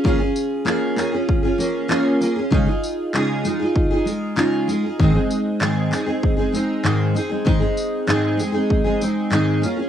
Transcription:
<<
  \new Staff \with { instrumentName = "Steel-string acoustic guitar" } { \time 4/4 \key aes \major \tempo 4 = 97 <bes des' f' aes'>16 <des' f' aes'>8. <bes des' f' aes'>8 <bes des' f' aes'>16 <des' f' aes'>8 <des' f' aes'>16 <bes des' f' aes'>8 <bes des' f' aes'>8 <bes des' f' aes'>16 <des' f' aes'>16 | <des aes ees' f' aes'>16 <ees' f' aes'>8. <des aes ees' f' aes'>8 <aes ees' f' aes'>16 <ees' f' aes'>8 <ees' f' aes'>16 <aes ees' f' aes'>8 <des aes ees' f' aes'>8 <aes ees' f' aes'>16 <ees' f' aes'>16 | <aes, ees aes c' ees' aes'>16 <aes c' ees' aes'>8. <aes, ees aes c' ees' aes'>8 <aes c' ees' aes'>16 <aes c' ees' aes'>8 <aes c' ees' aes'>16 <aes c' ees' aes'>8 <aes, ees aes c' ees' aes'>8 <aes c' ees' aes'>16 <aes c' ees' aes'>16 | <aes, ees aes c' ees' aes'>16 <aes c' ees' aes'>8. <aes, ees aes c' ees' aes'>8 <aes c' ees' aes'>16 <aes c' ees' aes'>8 <aes c' ees' aes'>16 <aes c' ees' aes'>8 <aes, ees aes c' ees' aes'>8 <bes des' f' aes'>16 <des' f' aes'>16 | }
  \new DrumStaff \with { instrumentName = "Drums" } \drummode { \time 4/4 bd8 tamb8 hc8 <hc tamb>8 bd8 tamb8 hc8 tamb8 | bd8 tamb8 hc8 tamb8 bd8 tamb8 hc8 tamb8 | bd8 tamb8 hc8 <hc tamb>8 bd8 tamb8 hc8 tamb8 | bd8 tamb8 hc8 tamb8 bd8 tamb8 hc8 tamb8 | }
>>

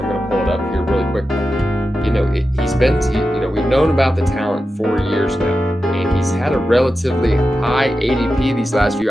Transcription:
<<
  \new Staff \with { instrumentName = "Grand piano" } { \time 4/4 \key aes \major \tempo 4 = 212 <g bes c' g'>8. r16 <g bes c' g'>8. r16 <g bes c' f'>8. r16 <g bes c' f'>8. r16 | \key des \major r8 <aes c' ees' f'>16 <aes c' ees' f'>16 r16 <aes c' ees' f'>4 r8 <aes c' ees' f'>4~ <aes c' ees' f'>16 | r4 <bes d' ees' ges'>8 r16 <bes d' ees' ges'>16 <a ees' f' ges'>8. r16 <a ees' f' ges'>4 | r8 <c' des' ees' aes'>16 <c' des' ees' aes'>16 r16 <c' des' ees' aes'>4 r8 <c' des' ees' aes'>4~ <c' des' ees' aes'>16 |
r4 <ces' ees' ges' bes'>8 r16 <ces' ees' ges' bes'>16 <b d' f' a'>8. r16 <b d' f' a'>4 | r8 <bes des' f' aes'>16 <bes des' f' aes'>16 r16 <bes des' f' aes'>4 r8 <bes des' f' aes'>4~ <bes des' f' aes'>16 | r4 <c' ees' ges' a'>8 r16 <c' ees' ges' a'>16 <c' ees' ges' a'>8. r16 <c' ees' ges' a'>4 | r8 <c' des' ees' aes'>16 <c' des' ees' bes'>16 r16 <c' des' ees' aes'>4 r8 <c' des' ees' aes'>4~ <c' des' ees' aes'>16 | }
  \new Staff \with { instrumentName = "Upright bass" } { \clef bass \time 4/4 \key aes \major aes,,4. ees,4 ees,8 des,4~ | \key des \major des,4. aes,,4. c,4~ | c,4. ces,4 ces,8 bes,,4~ | bes,,4. f,4. aes,4~ |
aes,4. g,4 g,8 ges,4~ | ges,4. ges,4. f,4~ | f,4. c,4 c,8 bes,,4~ | bes,,4. bes,4. aes,4 | }
>>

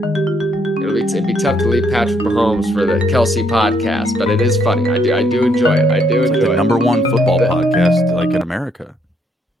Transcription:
\new Staff \with { instrumentName = "Marimba" } { \time 6/8 \key ees \mixolydian \tempo 4. = 86 << { r16 g'8 r2 r16 | r16 aes'8 r2 r16 | r16 bes'8 r2 r16 | r16 ces''8 r2 r16 |
r16 des''8 r2 r16 | r16 ees''8 r4 ees''8 r8. | } \\ { ees8 f'16 g'16 g16 g'16 des'16 g'16 g16 f16 g16 g'16 | f,8 g'16 aes'16 aes16 aes'16 ees'16 aes'16 aes16 g16 aes16 aes'16 | ges,8 aes'16 bes'16 bes16 bes'16 fes'16 bes'16 bes16 aes16 bes16 bes'16 | aes,8 bes'16 ces''16 ces'16 ces''16 ges'16 ces''16 ces'16 bes16 ces'16 ces''16 |
ees8 c''16 des''16 des'16 des''16 g'16 des''16 des'16 c'16 des'16 des''16 | c8 des''16 ees''16 ees'16 ees''16 f8 des''16 ees''16 ees'16 ees''16 | } >> }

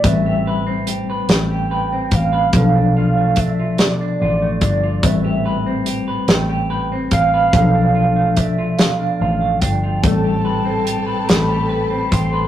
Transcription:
<<
  \new Staff \with { instrumentName = "Soft synth lead" } { \time 6/8 \key a \minor \tempo 4. = 48 e''4 r8 g''4 f''8~ | f''8 f''8 e''8 d''8 d''8 d''8 | e''4 r8 g''8 g''8 f''8~ | f''4 e''8 f''8 f''8 g''8 |
a''4. b''4 c'''8 | }
  \new Staff \with { instrumentName = "String section" } { \time 6/8 \key a \minor r2. | r2. | r2. | r2. |
<c' a' g'' a''>2. | }
  \new Staff \with { instrumentName = "Clean electric guitar" } { \time 6/8 \key a \minor a16 g'16 b'16 c'16 g'16 b'16 a16 g'16 b'16 c'16 g'16 b'16 | b,16 d'16 f'16 a16 d'16 f'16 b,16 d'16 f'16 a16 d'16 f'16 | a16 g'16 b'16 c'16 g'16 b'16 a16 g'16 b'16 c'16 g'16 b'16 | b,16 d'16 f'16 a16 d'16 f'16 b,16 d'16 f'16 a16 d'16 f'16 |
a16 g'16 b'16 c'16 g'16 b'16 a16 g'16 b'16 c'16 g'16 b'16 | }
  \new Staff \with { instrumentName = "Tine electric piano" } { \time 6/8 \key a \minor <a, g c' b'>2. | <b, f d' a'>2. | <a, g c' b'>2. | <b, f d' a'>2. |
<a, g b c' a'>2. | }
  \new Staff \with { instrumentName = "Fingered electric bass" } { \clef bass \time 6/8 \key a \minor a,,4. a,,4 a,,8 | b,,2 a,,8 g,,8 | a,,4. a,,4 a,,8 | b,,2 a,,8 g,,8 |
a,,4. a,,4 a,,8 | }
  \new DrumStaff \with { instrumentName = "Drums" } \drummode { \time 6/8 <hh bd>4 hh8 <hh sn>4 <hh bd>8 | <hh bd>4 <hh bd>8 <hh sn>4 <hh bd>8 | <hh bd>4 hh8 <hh sn>4 <hh bd>8 | <hh bd>4 <hh bd>8 <hh sn>4 <hh bd>8 |
<hh bd>4 hh8 <hh sn>4 <hh bd>8 | }
>>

